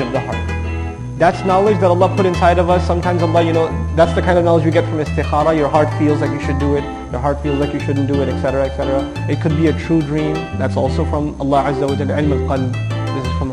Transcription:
0.00 0.24 B1 medium
0.00 0.20 B3 medium
0.00 0.20 E4 medium
0.00 0.20 G#4 medium
0.00 1.41 D5 medium
0.00 0.44 E5 medium
0.15 1.56 E4 medium
0.15 0.32 G#4 medium
0.30 0.85 E1 medium
0.30 0.38 G#4 medium
0.30 0.38 B4 medium
0.48 1.55 G#4 medium
0.48 2.23 B4 medium
0.64 0.88 B3 medium
0.64 0.88 E4 medium
0.64 0.88 G#4 medium
0.98 1.25 B1 medium
1.32 1.59 B1 medium
1.32 1.56 B3 medium
1.32 1.56 E4 medium
1.32 1.56 G#4 medium
1.49 1.73 F4 medium
1.49 1.66 A4 medium
1.66 2.20 A1 loud
1.66 3.36 E4 medium
1.66 2.18 A4 medium
2.00 2.24 C4 medium
2.00 2.24 E4 medium
2.00 2.25 A4 medium
2.17 3.02 A4 medium
2.17 2.34 C5 loud
2.34 2.61 E2 medium
2.34 3.19 C5 medium
2.34 3.59 E5 loud
2.68 2.95 E2 medium
2.68 2.92 C4 medium
2.68 2.92 E4 medium
2.68 2.92 A4 medium
3.02 3.57 A1 loud
3.02 3.19 A4 medium
3.02 4.63 D5 loud
3.19 3.54 A4 medium
3.19 3.42 C5 medium
3.36 3.60 C4 medium
3.36 3.43 E4 medium
3.36 3.60 E4 medium
3.36 3.61 A4 medium
3.36 3.42 B4 medium
3.53 5.12 F4 medium
3.53 5.45 A4 medium
3.70 3.97 E2 medium
4.04 4.31 E2 medium
4.04 4.28 C4 medium
4.04 4.28 E4 medium
4.04 4.29 A4 loud
4.38 4.93 A1 medium
4.72 4.96 C4 medium
4.72 4.97 E4 medium
4.72 4.97 A4 medium
4.72 6.06 G5 medium
5.06 5.33 E2 medium
5.06 5.29 E5 medium
5.23 5.46 D#5 medium
5.40 5.68 C2 medium
5.40 5.64 C4 medium
5.40 5.65 E4 medium
5.40 5.65 A4 medium
5.40 7.00 D5 medium
5.57 7.29 C5 medium
5.74 6.29 A1 medium
5.74 7.65 A4 medium
5.91 7.95 G4 medium
6.08 6.32 C4 medium
6.08 6.32 E4 medium
6.08 8.35 E4 medium
6.08 6.33 A4 medium
6.26 8.68 D4 medium
6.43 6.70 E2 medium
6.43 9.03 C4 medium
6.60 9.48 A3 medium
6.76 7.04 C2 medium
6.76 7.01 C4 medium
6.76 7.01 E4 medium
6.76 7.01 A4 medium
7.11 7.65 D2 medium
7.45 7.69 D4 medium
7.45 7.69 F4 medium
7.45 7.69 A4 loud
7.62 7.96 G5 loud
7.79 8.06 A1 medium
7.79 8.47 A5 loud
7.96 8.30 G5 medium
8.13 8.40 F2 medium
8.13 8.37 D4 medium
8.13 8.37 F4 medium
8.13 8.37 A4 medium
8.13 8.82 D5 medium
8.31 8.64 G5 medium
8.47 9.02 D2 medium
8.47 9.15 A5 medium
8.65 8.99 G5 medium
8.81 9.05 D4 medium
8.81 9.05 F4 medium
8.81 9.06 A4 medium
8.81 9.49 D5 medium
8.99 9.32 G5 medium
9.16 9.43 A1 medium
9.16 9.83 A5 loud
9.33 9.66 G5 medium
9.49 9.77 F2 medium
9.49 9.73 D4 medium
9.49 9.74 F4 medium
9.49 9.74 A4 medium
9.49 10.18 D5 medium
9.67 10.00 G5 medium
9.83 10.38 C2 loud
9.83 11.09 A5 medium
10.01 11.35 G5 medium
10.17 10.41 C4 medium
10.17 10.41 E4 medium
10.17 10.42 G4 medium
10.17 11.78 D5 medium
10.35 12.39 G4 medium
10.35 11.85 E5 medium
10.52 10.79 G2 medium
10.85 11.13 E2 medium
10.85 11.09 C4 medium
10.85 11.10 E4 medium
10.85 11.10 G4 medium
11.20 11.74 C2 loud
11.54 11.78 C4 medium
11.54 11.78 E4 medium
11.54 11.78 G4 loud
11.88 12.15 G2 medium
11.88 12.56 G5 loud
12.22 12.49 E2 medium
12.22 12.46 C4 medium
12.22 12.46 E4 medium
12.22 12.46 G4 medium
12.56 13.11 A1 loud
12.56 13.45 G5 medium
12.73 13.45 E5 medium
12.90 13.14 C4 medium
12.90 13.14 E4 medium
12.90 13.14 A4 medium
12.90 13.45 D5 medium
13.07 13.24 C5 medium
13.24 13.45 E2 medium
13.24 13.45 C5 loud

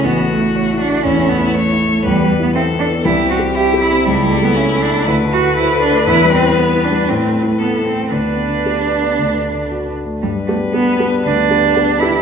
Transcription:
0.04 1.02 A1 soft
0.04 0.29 B3 medium
0.04 1.03 F#4 medium
0.22 0.48 A3 soft
0.30 0.53 A3 medium
0.39 0.65 E4 soft
0.54 0.79 A3 medium
0.54 0.82 C#5 soft
0.73 0.99 E4 soft
0.80 1.05 D4 medium
0.89 1.16 A3 soft
1.03 1.32 E2 soft
1.03 1.31 C#4 medium
1.03 1.56 E4 medium
1.22 1.49 A3 soft
1.29 1.55 B3 medium
1.38 1.65 E4 soft
1.54 2.03 A3 medium
1.54 2.04 C#5 medium
1.54 1.82 C#5 soft
1.72 1.99 E4 soft
1.89 2.05 A3 soft
2.04 3.03 E2 medium
2.04 2.41 G3 medium
2.04 2.54 B4 medium
2.22 2.49 B3 soft
2.40 2.48 B3 medium
2.40 2.66 E4 soft
2.55 2.63 C4 medium
2.55 3.06 A4 medium
2.55 2.83 E5 soft
2.73 2.99 E4 soft
2.79 2.87 D4 medium
2.90 3.06 B3 soft
3.05 4.03 C2 medium
3.05 3.30 E4 medium
3.05 3.56 G4 medium
3.23 3.50 C4 soft
3.30 3.38 F#4 medium
3.39 3.66 G4 soft
3.55 4.06 E4 medium
3.55 3.80 G4 medium
3.55 3.84 E5 soft
3.74 4.00 G4 soft
3.81 4.07 E4 medium
3.91 4.07 C4 soft
4.05 5.04 C#2 medium
4.05 4.46 G3 medium
4.05 5.09 E4 medium
4.25 4.51 A3 soft
4.41 4.57 B3 medium
4.41 4.67 A4 soft
4.56 4.83 C#4 medium
4.56 4.84 E5 medium
4.74 5.00 A4 soft
4.82 5.06 D4 medium
4.91 5.07 A3 soft
5.07 6.05 D2 medium
5.07 5.15 E4 medium
5.07 7.60 B4 medium
5.24 5.50 A3 soft
5.32 5.56 F#4 medium
5.40 5.67 A4 soft
5.57 5.81 E4 medium
5.57 5.84 C5 soft
5.75 6.01 A4 soft
5.81 6.06 D4 medium
5.91 6.07 A3 soft
6.07 7.05 E2 medium
6.07 6.32 E4 medium
6.24 6.51 G3 soft
6.33 6.59 C4 medium
6.42 6.68 E4 soft
6.58 6.85 B3 medium
6.58 6.85 B4 soft
6.74 7.01 E4 soft
6.84 7.10 D4 medium
6.92 7.08 G3 soft
7.09 8.10 A2 medium
7.09 7.47 C4 medium
7.26 7.53 A3 soft
7.43 7.70 E4 soft
7.48 7.53 A3 medium
7.59 7.85 B3 medium
7.59 8.10 A4 medium
7.59 7.87 A4 soft
7.77 8.05 E4 soft
7.86 8.13 C4 medium
7.93 8.12 A3 soft
8.11 9.14 D2 soft
8.11 9.96 D4 medium
8.11 9.92 B4 medium
8.30 8.58 B3 soft
8.48 8.76 D4 soft
8.66 8.94 G4 soft
8.84 9.11 D4 soft
9.01 9.18 B3 soft
9.19 10.20 D2 soft
9.36 9.63 A3 soft
9.54 9.81 D4 soft
9.71 9.99 F#4 soft
9.88 10.16 D4 soft
10.05 10.22 A3 soft
10.22 10.48 G2 medium
10.22 10.30 G3 medium
10.22 12.21 B4 medium
10.47 10.55 A3 medium
10.47 10.71 B3 soft
10.47 10.71 D4 soft
10.47 10.72 G4 soft
10.73 10.97 B3 medium
10.73 10.97 B3 soft
10.73 10.97 D4 soft
10.73 10.97 G4 soft
10.97 11.05 B3 medium
10.97 11.22 B3 soft
10.97 11.23 D4 soft
10.97 11.23 G4 soft
11.24 11.50 D2 soft
11.24 12.01 D4 medium
11.50 11.73 B3 soft
11.50 11.73 D4 soft
11.50 11.73 G4 soft
11.76 11.98 B3 soft
11.76 11.99 D4 soft
11.76 11.99 G4 soft
12.00 12.21 B3 soft
12.00 12.21 D4 soft
12.00 12.21 E4 medium
12.00 12.21 G4 soft

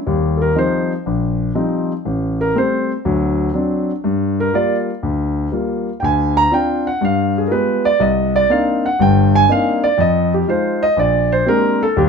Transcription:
0.07 0.50 D#2 medium
0.07 0.50 G3 medium
0.37 0.39 A4 medium
0.42 0.56 A#4 medium
0.55 0.92 F3 medium
0.55 0.91 G3 soft
0.55 0.92 C4 soft
0.55 0.92 D#4 medium
0.55 0.90 C5 medium
1.06 1.49 A#1 medium
1.55 1.91 F3 soft
1.55 1.91 G3 soft
1.55 1.91 C4 medium
1.55 1.91 D#4 medium
2.05 2.49 A1 medium
2.41 2.55 A#4 medium
2.55 2.91 G3 medium
2.55 2.91 A3 soft
2.55 2.91 C4 medium
2.55 2.90 C5 medium
3.05 3.48 D2 medium
3.05 3.48 F#3 medium
3.54 3.90 F#3 medium
3.54 3.90 C4 medium
3.54 3.90 D4 medium
4.04 4.47 G2 medium
4.40 4.54 A#4 medium
4.53 4.89 G3 medium
4.53 4.89 A#3 soft
4.53 4.89 F4 medium
4.53 4.75 D5 medium
5.03 5.46 D2 medium
5.52 5.88 G3 medium
5.52 5.88 A#3 soft
5.52 5.88 F4 medium
6.00 6.45 D2 medium
6.00 6.04 G5 medium
6.04 6.36 G#5 medium
6.37 6.51 A#5 loud
6.51 6.87 C4 medium
6.51 6.87 D4 soft
6.51 6.87 F4 medium
6.51 6.86 G5 medium
6.87 7.01 F#5 medium
7.01 7.44 G2 medium
7.01 7.36 F5 medium
7.38 7.51 G#4 medium
7.47 7.86 G#3 medium
7.47 7.86 B3 soft
7.47 7.86 F4 soft
7.47 7.86 G4 medium
7.47 7.51 A#4 medium
7.52 7.84 B4 medium
7.85 8.00 D5 loud
7.99 8.43 C2 medium
7.99 8.34 D#5 medium
8.36 8.50 D5 loud
8.49 8.85 A#3 medium
8.49 8.85 C4 soft
8.49 8.85 D4 soft
8.49 8.85 D#4 medium
8.49 8.83 F5 medium
8.86 8.99 F#5 medium
8.99 9.42 G1 medium
8.99 9.43 G2 medium
8.99 9.33 G5 medium
9.35 9.49 G#5 loud
9.49 9.84 A#3 medium
9.49 9.84 C4 soft
9.49 9.84 D4 soft
9.49 9.85 D#4 medium
9.49 9.83 F5 medium
9.84 9.98 D5 loud
9.98 10.41 F2 medium
9.98 10.32 D#5 medium
10.34 10.48 G4 medium
10.47 10.83 G#3 medium
10.47 10.83 D#4 soft
10.47 10.83 F4 medium
10.47 10.82 C5 medium
10.83 10.97 D#5 loud
10.97 11.40 A#1 medium
10.97 11.31 D5 medium
11.32 11.47 C5 medium
11.46 11.82 G#3 medium
11.46 11.82 A#3 medium
11.46 11.82 C4 medium
11.46 11.82 D4 soft
11.46 11.82 G4 medium
11.46 11.81 A#4 loud
11.83 11.97 A4 medium
11.97 12.09 D#2 medium
11.97 12.09 G3 medium
11.97 12.09 G4 medium

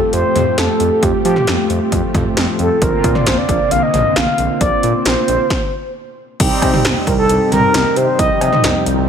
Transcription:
0.00 2.78 F3 medium
0.00 2.78 A3 medium
0.00 2.78 C4 medium
0.00 2.78 F4 medium
0.00 2.78 G4 medium
0.00 0.13 A4 loud
0.13 0.23 F2 loud
0.13 0.59 C5 loud
0.13 closed hi-hat medium
0.35 0.45 F2 loud
0.35 closed hi-hat medium
0.35 mid tom medium
0.58 0.68 F2 loud
0.58 1.04 A4 loud
0.58 snare loud
0.58 closed hi-hat medium
0.80 0.90 F2 loud
0.80 closed hi-hat medium
1.03 1.13 F2 loud
1.03 1.25 G4 medium
1.03 kick loud
1.03 closed hi-hat medium
1.25 1.35 F3 loud
1.25 1.67 G4 medium
1.25 closed hi-hat medium
1.36 mid tom medium
1.47 1.57 F2 loud
1.47 snare loud
1.47 closed hi-hat medium
1.70 1.80 F2 loud
1.70 closed hi-hat medium
1.92 2.02 F2 loud
1.92 kick medium
1.92 closed hi-hat medium
2.14 2.24 F2 loud
2.14 kick medium
2.14 closed hi-hat medium
2.14 mid tom medium
2.37 2.47 F2 loud
2.37 snare loud
2.37 closed hi-hat medium
2.59 2.69 F2 loud
2.59 2.83 A4 medium
2.59 closed hi-hat medium
2.82 2.92 A#1 loud
2.82 5.48 C3 medium
2.82 5.48 D3 medium
2.82 5.46 D3 medium
2.82 5.48 A#3 medium
2.82 5.46 A#3 medium
2.82 5.46 C4 medium
2.82 5.46 F4 medium
2.82 3.17 A#4 loud
2.82 kick loud
2.82 closed hi-hat medium
2.82 swell medium
3.04 3.14 A#2 loud
3.04 kick medium
3.04 closed hi-hat medium
3.15 3.28 D5 loud
3.15 mid tom medium
3.26 3.36 A#1 loud
3.26 3.39 C5 loud
3.26 snare loud
3.26 closed hi-hat medium
3.38 3.73 D5 loud
3.49 3.59 A#1 loud
3.49 kick medium
3.49 closed hi-hat medium
3.71 3.81 A#1 loud
3.71 3.84 F5 loud
3.71 closed hi-hat medium
3.83 4.18 D#5 loud
3.94 4.04 A#1 loud
3.94 closed hi-hat medium
3.94 mid tom medium
4.16 4.26 A#1 loud
4.16 4.60 F5 loud
4.16 snare loud
4.16 closed hi-hat medium
4.38 4.48 A#1 medium
4.38 closed hi-hat medium
4.61 4.71 A#1 loud
4.61 5.03 D5 loud
4.61 kick loud
4.61 closed hi-hat medium
4.83 4.93 A#2 loud
4.83 closed hi-hat medium
5.05 5.16 A#1 loud
5.05 5.91 C5 medium
5.05 snare loud
5.05 closed hi-hat medium
5.28 5.38 A#1 loud
5.28 closed hi-hat medium
5.50 kick loud
5.50 snare medium
6.40 6.50 C2 loud
6.40 9.09 C3 medium
6.40 9.09 G3 medium
6.40 8.17 G3 medium
6.40 9.09 C4 medium
6.40 9.09 D#4 medium
6.40 9.09 G4 medium
6.40 kick loud
6.40 closed hi-hat medium
6.40 crash loud
6.62 6.72 C3 medium
6.62 kick medium
6.62 closed hi-hat medium
6.62 cowbell medium
6.74 mid tom loud
6.85 6.95 C2 loud
6.85 snare loud
6.85 closed hi-hat medium
7.07 7.17 C2 loud
7.07 7.12 A#4 medium
7.07 kick medium
7.07 closed hi-hat medium
7.18 7.28 C2 loud
7.18 7.50 A4 medium
7.29 7.39 C2 loud
7.29 closed hi-hat medium
7.52 7.62 C2 loud
7.52 7.98 A#4 loud
7.52 closed hi-hat medium
7.52 mid tom medium
7.74 7.84 C2 loud
7.74 snare loud
7.74 closed hi-hat medium
7.96 8.07 C3 loud
7.96 8.18 C5 loud
7.96 closed hi-hat medium
8.19 8.29 C2 loud
8.19 9.09 F3 medium
8.19 8.40 D#5 loud
8.19 kick loud
8.19 closed hi-hat medium
8.41 8.51 C3 loud
8.41 8.83 D#5 loud
8.41 closed hi-hat medium
8.41 cowbell medium
8.53 mid tom loud
8.64 8.74 C2 loud
8.64 snare loud
8.64 closed hi-hat medium
8.86 8.96 C2 loud
8.86 closed hi-hat medium
8.97 9.07 C2 loud

